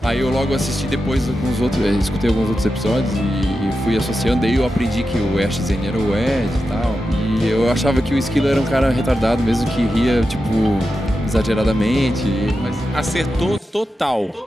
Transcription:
<<
  \new Staff \with { instrumentName = "Clean electric guitar" } { \time 4/4 \key g \mixolydian \tempo 4 = 106 d''2.~ d''8 r8 | c''8 c''8 d''8 e''8 g''4 g''8 g''8 | f''8 c''2. r8 | c''8 c''8 b'8 a'16 c''4 d''16 e''8. f''16 |
g''8. g''16 e''8. f''16 g''8. g''16 e''8. r16 | c''8 c''4. b'2 | }
  \new Staff \with { instrumentName = "Clean electric guitar" } { \time 4/4 \key g \mixolydian g8 b8 g8 d'8 a'8 d'8 a'8 b8 | g8 c'8 g8 e'8 g'8 e'8 g'8 c'8 | g8 c'8 g8 f'8 a'8 f'8 a'8 c'8 | g8 c'8 g8 e'8 a'8 e'8 a'8 c'8 |
g8 b8 g8 d'8 a'8 d'8 a'8 b8 | g8 c'8 g8 e'8 g'8 e'8 g'8 c'8 | }
  \new Staff \with { instrumentName = "Overdriven electric guitar" } { \clef bass \time 4/4 \key g \mixolydian <g, d g b d' g'>2~ <g, d g b d' g'>8 <g, d g b d' g'>8 <g, d g b d' g'>4 | <c e g c' e'>2~ <c e g c' e'>8 <c e g c' e'>8 <c e g c' e'>4 | <f, c f a c' f'>2~ <f, c f a c' f'>8 <f, c f a c' f'>8 <f, c f a c' f'>4 | <a, e a c' e'>2~ <a, e a c' e'>8 <a, e a c' e'>8 <a, e a c' e'>4 |
<g, d g b d' g'>2~ <g, d g b d' g'>8 <g, d g b d' g'>8 <g, d g b d' g'>4 | <c e g c' e'>2~ <c e g c' e'>8 <c e g c' e'>8 <c e g c' e'>4 | }
  \new Staff \with { instrumentName = "Distorted electric guitar" } { \clef bass \time 4/4 \key g \mixolydian <g, d g>2 <g, d g>2 | <c g c'>2 <c g c'>2 | <f, c f>2 <f, c f>2 | <a, e a>2 <a, e a>2 |
<g, d g>2 <g, d g>2 | <c g c'>2 <c g c'>2 | }
  \new Staff \with { instrumentName = "Fingered electric bass" } { \clef bass \time 4/4 \key g \mixolydian g,,8 g,,8 g,,8 g,,8 d,8 g,,8 g,,8 g,,8 | c,8 c,8 c,8 c,8 g,8 c,8 c,8 e,8 | f,,8 f,,8 f,,8 f,,8 c,8 f,,8 f,,8 g,,8 | a,,8 a,,8 a,,8 a,,8 e,8 a,,8 a,,8 a,,8 |
g,,8 g,,8 g,,8 g,,8 d,8 g,,8 g,,8 g,,8 | c,8 c,8 c,8 c,8 g,8 c,8 c,8 g,8 | }
  \new DrumStaff \with { instrumentName = "Drums" } \drummode { \time 4/4 <hh bd>8 hh8 <hh sn>8 hh8 <hh bd>8 hh8 <hh sn>8 <hh bd>8 | <hh bd>8 <hh bd>8 <hh sn>8 hh8 <hh bd>8 hh8 <hh sn>8 <hh bd>8 | <hh bd>8 hh8 <hh sn>8 hh8 <hh bd>8 hh8 <hh sn>8 <hh bd>8 | <hh bd>8 <hh bd>8 <hh sn>8 hh8 <hh bd>8 hh8 <hh sn>8 <hh bd>8 |
<hh bd>8 hh8 <hh sn>8 hh8 <hh bd>8 hh8 <hh sn>8 <hh bd>8 | <hh bd>8 <hh bd>8 <hh sn>8 hh8 <hh bd>8 hh8 <hh sn>8 <hh bd>8 | }
>>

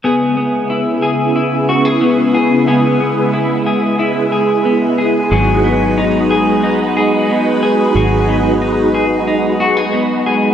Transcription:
<<
  \new Staff \with { instrumentName = "Clean electric guitar" } { \time 4/4 \key cis \minor \tempo 4 = 91 <b gis'>8 b8 e'8 gis'8 e'8 fis'16 gis'16 b8 gis'8 | <b gis'>8 b8 e'8 gis'8 e'8 gis'8 b8 gis'8 | <fis gis'>8 b8 dis'8 gis'8 dis'8 gis'8 b8 gis'8 | <fis gis'>8 b8 dis'8 gis'8 dis'8 fis'16 gis'16 b8 gis'8 | }
  \new Staff \with { instrumentName = "String machine" } { \time 4/4 \key cis \minor <cis gis b e'>1~ | <cis gis b e'>1 | <dis' fis' b'>1~ | <dis' fis' b'>1 | }
  \new Staff \with { instrumentName = "Fingered electric bass" } { \clef bass \time 4/4 \key cis \minor r1 | r1 | gis,,1 | gis,,1 | }
>>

